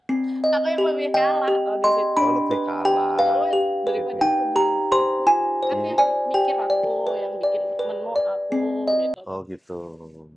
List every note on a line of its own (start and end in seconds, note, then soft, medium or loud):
0.09 2.13 C4 soft
0.44 1.00 D#5 soft
0.78 1.34 G4 soft
1.14 1.69 D#5 soft
1.14 1.80 G5 medium
1.48 2.03 G4 soft
1.84 2.17 D#5 soft
1.84 2.16 C6 medium
2.17 4.18 D4 medium
2.17 2.82 B5 medium
2.51 3.06 B4 soft
2.85 3.40 G4 soft
2.85 3.18 G5 medium
3.19 3.74 B4 soft
3.19 4.18 F5 medium
3.53 4.08 G4 soft
3.87 4.22 B4 soft
4.21 5.24 D#4 medium
4.21 4.55 G5 medium
4.56 4.90 G4 soft
4.56 4.90 A#5 medium
4.92 5.24 G4 soft
4.92 5.24 C5 soft
4.92 5.26 C6 medium
5.27 6.31 F4 medium
5.27 5.96 G#5 medium
5.63 5.97 C5 soft
5.98 6.31 C5 soft
5.98 6.31 D5 soft
5.98 6.33 G#5 medium
6.34 8.47 G4 soft
6.34 7.39 G5 medium
6.70 7.28 D5 soft
7.07 7.65 B4 soft
7.43 8.01 D5 soft
7.79 8.37 B4 soft
8.16 8.51 D5 soft
8.52 9.14 C4 soft
8.88 9.14 D#5 soft